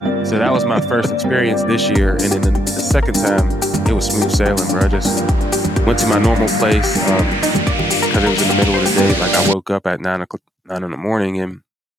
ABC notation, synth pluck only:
X:1
M:4/4
L:1/16
Q:1/4=126
K:Gm
V:1 name="Synth pluck"
z16 | B D D G D G D D D B D D G D G D | B D D G D G D D D B D D G D G D | G G, G, E G, D G, G, G, G G, G, E G, E G, |
d G G B G B G G G c G G d G f G |]